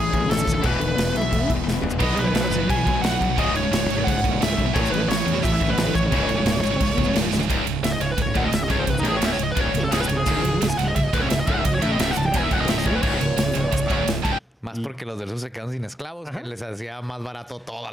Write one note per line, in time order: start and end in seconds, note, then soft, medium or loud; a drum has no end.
0.00 0.11 A2 medium
0.00 0.12 E3 medium
0.00 0.63 A3 medium
0.00 0.62 C#4 medium
0.00 1.97 E4 medium
0.00 0.30 G#4 loud
0.00 0.62 C#5 medium
0.12 0.27 A1 loud
0.12 0.19 A2 medium
0.12 0.19 E3 medium
0.12 kick medium
0.12 crash medium
0.20 0.28 A2 medium
0.20 0.28 E3 medium
0.29 0.43 A1 medium
0.29 0.37 A2 medium
0.29 0.37 E3 medium
0.29 0.65 A4 medium
0.29 snare loud
0.29 crash medium
0.38 0.44 A2 medium
0.38 0.44 E3 medium
0.45 0.61 D#1 medium
0.45 0.53 A2 medium
0.45 0.52 E3 medium
0.45 kick medium
0.45 crash medium
0.53 0.61 A2 medium
0.53 0.62 E3 medium
0.61 0.78 E1 loud
0.61 0.78 E2 medium
0.61 0.78 B2 medium
0.61 0.80 E3 loud
0.61 1.99 G#3 medium
0.61 3.34 B3 medium
0.61 3.35 B4 loud
0.61 kick loud
0.61 crash medium
0.66 1.18 B4 loud
0.79 0.95 E1 medium
0.79 0.87 E2 medium
0.79 0.87 B2 medium
0.79 crash medium
0.88 0.94 E2 medium
0.88 0.95 B2 medium
0.96 1.12 E1 medium
0.96 1.12 E2 medium
0.96 1.12 B2 medium
0.96 snare loud
0.96 crash loud
1.13 1.29 B1 medium
1.13 1.20 E2 medium
1.13 1.20 B2 medium
1.13 crash medium
1.17 1.48 E5 loud
1.22 1.29 E2 medium
1.22 1.30 B2 medium
1.31 1.46 E1 loud
1.31 1.46 E2 medium
1.31 1.46 B2 medium
1.31 kick loud
1.31 crash medium
1.47 1.64 E1 medium
1.47 1.54 E2 medium
1.47 1.54 B2 medium
1.47 kick medium
1.47 crash medium
1.55 1.62 E2 medium
1.55 1.63 B2 medium
1.64 1.80 E1 medium
1.64 1.73 E2 medium
1.64 1.72 B2 medium
1.68 snare medium
1.73 1.81 E2 medium
1.73 1.81 B2 medium
1.82 1.97 E1 medium
1.82 1.89 E2 medium
1.82 1.89 B2 medium
1.82 floor tom medium
1.90 1.98 E2 medium
1.90 1.97 B2 medium
1.98 2.14 B1 loud
1.98 2.16 B2 loud
1.98 2.15 F#3 loud
1.98 3.35 F#3 medium
1.98 2.16 B3 loud
1.98 3.36 D#4 medium
1.98 kick loud
1.98 crash loud
2.03 2.19 D#5 loud
2.16 2.31 B1 medium
2.16 2.24 B2 medium
2.16 2.23 F#3 medium
2.16 2.71 B4 loud
2.16 crash medium
2.24 2.32 B2 medium
2.24 2.32 F#3 medium
2.33 2.48 B1 medium
2.33 2.49 B2 medium
2.33 2.49 F#3 medium
2.33 snare loud
2.33 crash medium
2.50 2.65 F#1 medium
2.50 2.60 B2 medium
2.50 2.60 F#3 medium
2.50 crash medium
2.61 2.68 B2 medium
2.61 2.69 F#3 medium
2.69 2.83 B1 medium
2.69 2.85 B2 medium
2.69 2.85 F#3 medium
2.69 3.05 G#5 loud
2.69 kick medium
2.69 crash medium
2.87 3.00 B1 medium
2.87 2.95 B2 medium
2.87 2.94 F#3 medium
2.87 kick medium
2.87 crash medium
2.96 3.03 B2 medium
2.96 3.04 F#3 medium
3.02 3.17 B1 medium
3.02 3.12 B2 medium
3.02 3.11 F#3 medium
3.02 3.38 F#5 loud
3.02 snare loud
3.02 crash medium
3.12 3.21 B2 medium
3.12 3.20 F#3 medium
3.21 3.35 B1 medium
3.21 3.29 B2 medium
3.21 3.29 F#3 medium
3.21 kick medium
3.21 crash medium
3.30 3.37 B2 medium
3.30 3.37 F#3 medium
3.36 3.51 C#1 loud
3.36 3.53 C#2 loud
3.36 3.54 G#2 medium
3.36 3.54 C#3 medium
3.36 4.73 G#3 medium
3.36 4.72 C#4 medium
3.36 7.45 E4 medium
3.36 7.44 C#5 loud
3.36 3.56 D#5 loud
3.36 kick loud
3.36 crash medium
3.52 3.67 C#1 medium
3.52 3.63 C#2 medium
3.52 3.62 G#2 medium
3.52 4.08 C#5 loud
3.52 crash medium
3.63 3.71 C#2 medium
3.63 3.72 G#2 medium
3.71 3.85 C#1 loud
3.71 3.87 C#2 medium
3.71 3.87 G#2 loud
3.71 snare loud
3.71 crash loud
3.88 4.03 G#1 loud
3.88 3.96 C#2 medium
3.88 3.95 G#2 medium
3.88 crash medium
3.97 4.05 C#2 medium
3.97 4.05 G#2 medium
4.04 4.20 C#1 loud
4.04 4.22 C#2 medium
4.04 4.22 G#2 loud
4.04 4.40 F#5 loud
4.04 kick loud
4.04 crash medium
4.18 snare soft
4.24 4.37 C#1 medium
4.24 4.31 C#2 medium
4.24 4.31 G#2 medium
4.24 kick medium
4.24 crash medium
4.32 4.40 C#2 medium
4.32 4.40 G#2 medium
4.41 4.54 C#1 medium
4.41 4.49 C#2 medium
4.41 4.48 G#2 medium
4.41 4.77 E5 loud
4.41 snare loud
4.41 crash medium
4.49 4.56 C#2 medium
4.49 4.56 G#2 medium
4.57 4.72 B1 medium
4.57 4.64 C#2 medium
4.57 4.63 G#2 medium
4.57 kick medium
4.57 crash medium
4.65 4.73 C#2 medium
4.65 4.74 G#2 medium
4.73 4.89 A1 loud
4.73 4.90 A2 loud
4.73 4.89 E3 loud
4.73 4.90 A3 loud
4.73 6.10 A3 medium
4.73 7.46 C#4 medium
4.73 4.91 C#5 loud
4.73 kick loud
4.73 crash medium
4.90 5.05 A1 loud
4.90 4.99 A2 medium
4.90 4.99 E3 medium
4.90 5.08 B4 medium
4.90 crash medium
5.00 5.06 A2 medium
5.00 5.07 E3 medium
5.08 5.22 A1 loud
5.08 5.24 A2 medium
5.08 5.24 E3 medium
5.08 5.44 C#5 medium
5.08 snare loud
5.08 crash medium
5.25 5.40 E2 medium
5.25 5.34 A2 medium
5.25 5.33 E3 medium
5.25 crash medium
5.34 5.42 A2 medium
5.34 5.43 E3 medium
5.43 5.58 A1 loud
5.43 5.59 A2 medium
5.43 5.59 E3 medium
5.43 5.70 E5 loud
5.43 kick loud
5.43 crash medium
5.54 snare soft
5.61 5.74 A1 medium
5.61 5.68 A2 medium
5.61 5.68 E3 medium
5.61 kick medium
5.61 crash medium
5.69 5.76 A2 medium
5.69 5.77 E3 medium
5.69 5.95 B4 medium
5.77 5.90 A1 loud
5.77 5.85 A2 medium
5.77 5.85 E3 medium
5.77 snare loud
5.77 crash medium
5.86 5.93 A2 medium
5.86 5.93 E3 loud
5.94 6.09 A1 medium
5.94 6.02 A2 medium
5.94 6.01 E3 medium
5.94 7.11 C#5 medium
5.94 kick medium
5.94 crash medium
6.03 6.12 A2 medium
6.03 6.11 E3 loud
6.12 6.26 C#1 loud
6.12 6.28 C#2 loud
6.12 6.28 G#2 loud
6.12 6.29 C#3 loud
6.12 7.48 G#3 medium
6.12 kick loud
6.12 crash medium
6.29 6.43 C#1 medium
6.29 6.36 C#2 medium
6.29 6.37 G#2 medium
6.29 crash medium
6.38 6.45 C#2 medium
6.38 6.45 G#2 medium
6.46 6.59 C#1 loud
6.46 6.62 C#2 medium
6.46 6.62 G#2 medium
6.46 snare loud
6.46 crash medium
6.63 6.77 G#1 medium
6.63 6.70 C#2 medium
6.63 6.70 G#2 medium
6.63 crash medium
6.71 6.79 C#2 medium
6.71 6.79 G#2 medium
6.80 6.94 C#1 medium
6.80 6.96 C#2 medium
6.80 6.96 G#2 medium
6.80 kick loud
6.80 crash loud
6.90 snare soft
6.97 7.11 C#1 medium
6.97 7.05 C#2 medium
6.97 7.05 G#2 medium
6.97 kick medium
6.97 crash medium
7.06 7.14 C#2 medium
7.06 7.15 G#2 medium
7.15 7.29 C#1 medium
7.15 7.23 C#2 medium
7.15 7.23 G#2 medium
7.15 snare loud
7.15 crash medium
7.24 7.32 C#2 medium
7.24 7.32 G#2 medium
7.32 7.46 C#1 medium
7.32 7.40 C#2 medium
7.32 7.40 G#2 medium
7.32 snare medium
7.41 7.48 C#2 medium
7.41 7.49 G#2 medium
7.49 7.65 C#1 medium
7.49 7.66 C#2 loud
7.49 kick loud
7.49 ride loud
7.66 7.82 C#1 medium
7.66 7.80 C#2 medium
7.66 ride medium
7.83 7.99 C#1 medium
7.83 7.97 C#2 medium
7.83 7.92 E5 medium
7.83 snare loud
7.83 ride loud
7.92 8.01 D#5 medium
8.00 8.16 C#1 medium
8.00 8.14 C#2 medium
8.00 8.10 C#5 medium
8.00 ride medium
8.11 8.19 B4 medium
8.18 8.34 C#1 medium
8.18 8.32 C#2 medium
8.18 kick medium
8.18 ride loud
8.22 8.37 C#5 medium
8.34 8.52 D1 medium
8.34 8.52 D2 loud
8.34 8.44 F#5 loud
8.34 kick loud
8.34 ride medium
8.45 8.54 D#5 medium
8.52 8.68 C#1 medium
8.52 8.66 C#2 medium
8.52 8.62 E5 medium
8.52 snare loud
8.52 ride medium
8.64 8.71 D#5 medium
8.70 8.86 C#1 medium
8.70 8.85 C#2 loud
8.70 8.79 C#5 medium
8.70 kick loud
8.70 ride medium
8.79 8.87 C5 medium
8.86 9.03 C#1 medium
8.86 9.01 C#2 medium
8.86 8.97 B4 medium
8.86 kick medium
8.86 ride medium
8.99 9.20 A2 loud
8.99 9.06 D#4 medium
9.05 9.21 A1 loud
9.05 9.15 G#4 medium
9.05 ride medium
9.17 9.38 C#2 loud
9.17 9.23 C#5 medium
9.21 9.37 C#1 medium
9.21 snare loud
9.21 ride loud
9.26 9.32 E5 medium
9.32 9.40 C#5 medium
9.38 9.54 C#1 medium
9.38 9.53 C#2 medium
9.38 ride medium
9.43 9.50 D#5 loud
9.52 9.58 B4 medium
9.56 9.73 D1 medium
9.56 9.73 D2 loud
9.56 kick loud
9.56 ride medium
9.61 9.83 C#5 medium
9.73 9.90 C#1 medium
9.73 9.88 C#2 medium
9.73 ride medium
9.84 9.92 A4 medium
9.91 10.07 C#1 medium
9.91 10.08 C#2 medium
9.91 10.00 G#4 medium
9.91 snare loud
9.91 ride loud
10.01 10.09 B4 medium
10.08 10.25 C#1 medium
10.08 10.23 C#2 medium
10.08 10.16 C#5 loud
10.08 ride medium
10.17 10.65 G#4 medium
10.26 10.42 C#1 loud
10.26 10.42 C#2 loud
10.26 kick loud
10.26 crash loud
10.43 10.59 C#1 medium
10.43 10.57 C#2 medium
10.43 ride medium
10.62 10.77 C#1 medium
10.62 10.75 C#2 medium
10.62 snare loud
10.62 ride loud
10.70 10.78 G#5 medium
10.78 10.94 C#1 medium
10.78 10.92 C#2 medium
10.78 10.86 F#5 loud
10.78 ride medium
10.88 10.95 D#5 medium
10.95 11.12 C#1 medium
10.95 11.09 C#2 medium
10.95 11.03 E5 medium
10.95 kick medium
10.95 ride medium
11.03 11.12 D#5 medium
11.13 11.29 D1 medium
11.13 11.28 D2 loud
11.13 11.21 B4 medium
11.13 kick loud
11.13 ride medium
11.21 11.29 C#5 medium
11.29 11.47 C#1 medium
11.29 11.43 C#2 medium
11.29 11.38 E5 medium
11.29 snare loud
11.29 ride medium
11.40 11.48 D#5 medium
11.46 11.63 C#1 medium
11.46 11.64 C#2 loud
11.46 11.54 E5 medium
11.46 kick loud
11.46 ride medium
11.54 11.59 F#5 loud
11.59 11.64 E5 medium
11.65 11.81 C#1 medium
11.65 11.79 C#2 medium
11.65 11.73 D#5 loud
11.65 kick medium
11.65 ride medium
11.75 11.82 C#5 medium
11.81 11.98 A1 medium
11.81 11.98 A2 loud
11.81 11.90 E5 loud
11.81 ride medium
11.92 11.99 D#5 medium
11.99 12.15 C#1 loud
11.99 12.15 C#2 loud
11.99 12.11 E5 medium
11.99 snare loud
11.99 ride loud
12.11 12.18 F#5 medium
12.16 12.33 C#1 medium
12.16 12.30 C#2 medium
12.16 12.26 A5 loud
12.16 ride medium
12.26 12.36 G5 medium
12.34 12.50 E1 loud
12.34 12.51 E2 loud
12.34 12.43 G#5 loud
12.34 kick loud
12.34 ride loud
12.43 12.53 E5 medium
12.51 12.83 C#1 medium
12.51 12.85 C#2 loud
12.51 12.60 F#5 loud
12.51 kick loud
12.51 ride medium
12.61 12.69 D#5 medium
12.68 12.78 E5 medium
12.68 snare loud
12.68 ride medium
12.78 12.86 D#5 medium
12.85 13.02 D1 medium
12.85 13.02 D2 medium
12.85 12.95 C#5 loud
12.85 kick loud
12.85 ride medium
12.95 13.02 B4 medium
13.02 13.19 C#1 medium
13.02 13.19 C#2 loud
13.02 14.03 C#5 medium
13.02 kick loud
13.02 crash loud
13.20 13.36 C#1 medium
13.20 13.34 C#2 medium
13.20 ride medium
13.37 13.54 C#1 medium
13.37 13.51 C#2 medium
13.37 snare loud
13.37 ride loud
13.55 13.71 C#1 medium
13.55 13.69 C#2 medium
13.55 ride medium
13.72 13.88 C#1 medium
13.72 13.86 C#2 medium
13.72 kick medium
13.72 ride medium
13.90 14.06 D1 medium
13.90 14.07 D2 loud
13.90 kick loud
13.90 ride medium
14.07 14.23 C#1 medium
14.07 14.21 C#2 medium
14.07 snare loud
14.07 ride medium
14.24 14.39 C#1 medium
14.24 14.39 C#2 loud
14.24 14.32 A5 loud
14.24 kick loud
14.24 ride medium
14.33 14.39 G5 medium